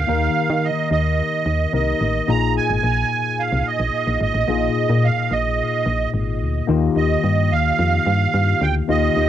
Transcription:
Already playing: F5
0.07 D#2 D#3 A#3 D#4 G4 A#4
0.50 D#3
0.64 D#5
0.91 D#2 D#5
1.46 D#2
1.73 C2 A#3 D#4 G4 A#4 D#5
2.01 A1
2.27 A#1 A#2 A#3 D#4 F4 G#4 A#5
2.57 G#5
2.70 G#1
2.83 A#1
3.39 F5
3.52 C2
3.67 D#5
3.80 A#1
4.07 A#1
4.21 G#1 D#5
4.35 A1
4.47 A#1 A#2 A#3 D#4 F4 G#4
4.90 A#2
5.05 F5
5.31 A#1 D#5
5.86 A#1
6.14 G#1
6.41 D2
6.67 D#2 D#3 A#3 D#4 F4 G4
6.96 D#2 D#5
7.24 G2
7.52 D#2 F5
7.79 F2
8.07 G2
8.34 G2
8.61 D2 G5
8.88 D#2 D#3 A#3 D#4 F4 G4 D#5
9.17 D#2

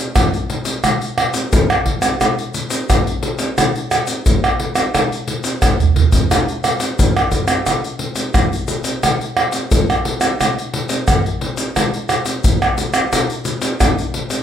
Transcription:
0.16 pandeiro, tamborim, shaker, surdo
0.34 pandeiro, shaker
0.50 pandeiro
0.65 pandeiro, shaker
0.84 pandeiro, tamborim, shaker, surdo
1.02 pandeiro, shaker
1.18 pandeiro, tamborim
1.34 pandeiro, shaker
1.53 pandeiro, shaker, surdo
1.70 pandeiro, tamborim, shaker
1.86 pandeiro, surdo
2.02 pandeiro, tamborim, shaker
2.21 pandeiro, tamborim, shaker, surdo
2.39 pandeiro, shaker
2.54 pandeiro, shaker
2.70 pandeiro, shaker
2.90 pandeiro, tamborim, shaker, surdo
3.07 pandeiro, shaker
3.23 pandeiro
3.39 pandeiro, shaker
3.58 pandeiro, tamborim, shaker, surdo
3.76 pandeiro, shaker
3.91 pandeiro, tamborim, shaker
4.07 pandeiro, shaker
4.26 pandeiro, shaker, surdo
4.44 pandeiro, tamborim, shaker
4.60 pandeiro
4.75 pandeiro, tamborim, shaker
4.94 pandeiro, tamborim, shaker, surdo
5.12 pandeiro, shaker
5.28 pandeiro
5.44 pandeiro, shaker
5.62 pandeiro, tamborim, shaker, surdo
5.80 surdo, pandeiro, shaker
5.96 surdo, pandeiro
6.12 pandeiro, shaker, surdo
6.31 pandeiro, tamborim, shaker, surdo
6.48 pandeiro, shaker
6.64 pandeiro, tamborim, shaker
6.80 pandeiro, shaker
6.99 pandeiro, shaker, surdo
7.17 pandeiro, tamborim, shaker
7.32 pandeiro, shaker, surdo
7.48 pandeiro, tamborim, shaker
7.66 pandeiro, tamborim, shaker, surdo
7.84 pandeiro, shaker
7.99 pandeiro
8.16 pandeiro, shaker
8.34 pandeiro, tamborim, shaker, surdo
8.53 pandeiro, shaker
8.68 pandeiro, shaker
8.84 pandeiro, shaker
9.03 pandeiro, tamborim, shaker, surdo
9.21 pandeiro, shaker
9.37 pandeiro, tamborim
9.52 pandeiro, shaker
9.71 pandeiro, shaker, surdo
9.90 pandeiro, tamborim, shaker
10.05 pandeiro
10.21 pandeiro, tamborim, shaker
10.41 pandeiro, tamborim, shaker, surdo
10.59 pandeiro, shaker
10.74 pandeiro
10.89 pandeiro, shaker
11.08 pandeiro, tamborim, shaker, surdo
11.26 pandeiro, shaker
11.41 pandeiro
11.57 pandeiro, shaker
11.76 pandeiro, tamborim, shaker, surdo
11.94 pandeiro, shaker
12.09 pandeiro, tamborim, shaker
12.26 pandeiro, shaker
12.44 pandeiro, shaker, surdo
12.62 pandeiro, tamborim, shaker
12.78 pandeiro, shaker
12.94 pandeiro, tamborim, shaker
13.13 pandeiro, tamborim, shaker, surdo
13.30 pandeiro, shaker
13.45 pandeiro, shaker
13.62 pandeiro, shaker
13.80 pandeiro, tamborim, shaker, surdo
13.98 pandeiro, shaker
14.14 pandeiro
14.30 pandeiro, shaker

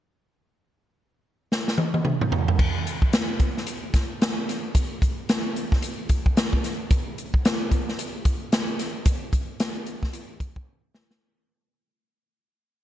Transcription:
1.52 snare
1.68 snare
1.78 high tom
1.94 high tom
2.05 mid tom
2.21 mid tom
2.32 floor tom
2.48 floor tom
2.59 kick, crash
2.87 closed hi-hat
3.02 kick
3.13 snare, closed hi-hat
3.40 kick, closed hi-hat
3.57 snare
3.67 closed hi-hat
3.94 kick, snare, closed hi-hat
4.22 snare, closed hi-hat
4.49 snare, closed hi-hat
4.75 kick, closed hi-hat
5.02 kick, closed hi-hat
5.29 snare, closed hi-hat
5.56 closed hi-hat
5.72 kick, snare
5.82 closed hi-hat
6.09 kick, closed hi-hat
6.26 kick
6.37 snare, closed hi-hat
6.53 kick
6.64 snare, closed hi-hat
6.91 kick, closed hi-hat
7.18 closed hi-hat
7.34 kick
7.45 snare, closed hi-hat
7.71 kick, closed hi-hat
7.89 snare
7.99 closed hi-hat
8.25 kick, closed hi-hat
8.52 snare, closed hi-hat
8.79 snare, closed hi-hat
9.05 kick, closed hi-hat
9.33 kick, closed hi-hat
9.60 snare, closed hi-hat
9.86 closed hi-hat
10.03 kick, snare
10.13 closed hi-hat
10.40 kick, closed hi-hat
10.56 kick
10.95 snare
11.11 snare

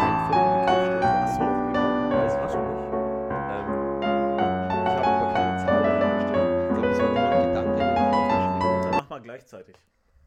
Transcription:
0.00 A1 A5
0.33 F#3 C#4 F#4 G#5
0.68 F#3 C#4 F#4 F#5
1.02 B1 G5
1.40 B3 D4 G4
1.74 B3 D4 G4 D5
2.11 C#2 C#5
2.53 A3 C#4 F#4
2.92 A3 C#4 F#4
3.30 C#2
3.67 G#3 C#4 F4
4.02 G#3 C#4 F4 F5
4.38 F#2 F#5
4.70 A3 C#4 F#4 A5
4.86 F#5
5.03 A3 C#4 F#4 G#5
5.35 F#2 F#5
5.68 G#3 B3 D4 D5
5.84 E5
6.01 G#3 B3 D4 D5
6.34 F2 C#5
6.69 G#3 B3 C#4
6.83 B4
6.99 G#3 B3 C#4 C#5
7.16 F5
7.32 F2 C#5
7.65 G#3 B3 C#4
7.80 F5
7.96 G#3 B3 C#4 G#5
8.13 B5
8.29 F#2 A5
8.61 F#3 A3 C#4 B5
8.93 F#3 A3 C#4 A5

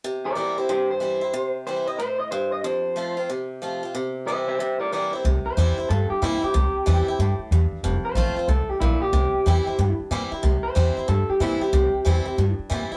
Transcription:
0.04 C3
0.25 A#4 D5
0.35 E3 G3 C4 E4 A#4 D5
0.57 C4 E4 G4 C5
0.69 G2 G4 C5
0.91 C5
1.00 E3 G3 C4 E4
1.21 C4 E4
1.34 C3
1.67 E3 G3 C4 E4 C5
1.87 C4 E4 D#5
1.99 A2 C5
2.20 D#5
2.31 G2 C5
2.52 D#5
2.64 F2 C5
2.96 F3 A3 C4 F4
3.17 C4 F4
3.30 C3
3.62 F3 A3 C4 F4
3.83 C4 F4
3.95 C3
4.27 E3 G3 C4 E4 C5 E5
4.48 C5 E5
4.59 G2 C5 E5
4.80 A#4 D5
4.92 E3 G3 C4 E4 A#4 D5
5.13 C4 E4 C5
5.24 C2 C3
5.46 C5, muted upright bass stroke
5.57 E2 E3 G3 C4 E4
5.78 C4 E4, muted upright bass stroke
5.89 G2 A4
6.10 G4, muted upright bass stroke
6.22 A#2 E3 G3 C4 E4
6.42 C4 E4 G4, muted upright bass stroke
6.54 C2 C3
6.75 muted upright bass stroke
6.86 E2 E3 G3 C4 E4
7.07 C4 E4, muted upright bass stroke
7.19 G2 A2
7.39 muted upright bass stroke
7.51 E2 G2
7.71 muted upright bass stroke
7.83 F1 F2
8.03 C5, muted upright bass stroke
8.15 A1 F3 A3 C4 F4
8.36 C4 F4, muted upright bass stroke
8.48 C2 A2 A4
8.69 G4, muted upright bass stroke
8.80 A#1 A#2 E4
9.01 G4, muted upright bass stroke
9.12 C2 C3
9.34 muted upright bass stroke
9.46 E2 E3 G3 C4 E4
9.67 C4 E4, muted upright bass stroke
9.79 G2
10.00 muted upright bass stroke
10.11 A#2 E3 G3 C4 E4
10.32 C4 E4, muted upright bass stroke
10.43 C2 C3
10.63 C5, muted upright bass stroke
10.75 E2 E3 G3 C4 E4
10.97 C4 E4, muted upright bass stroke
11.08 G2 A4
11.29 G4, muted upright bass stroke
11.40 A#2 E3 G3 C4 E4
11.61 C4 E4 G4, muted upright bass stroke
11.73 C2 C3
11.94 muted upright bass stroke
12.05 E2 E3 G3 C4 E4
12.25 C4 E4, muted upright bass stroke
12.38 G2
12.59 muted upright bass stroke
12.70 A#2 E3 G3 C4 E4
12.92 E4, muted upright bass stroke

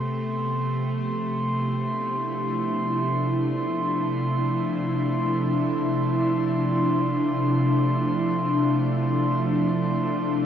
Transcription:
Already playing: C3 F3 A3 B3 G4 C6
1.09 E4
1.18 D4
9.99 F4

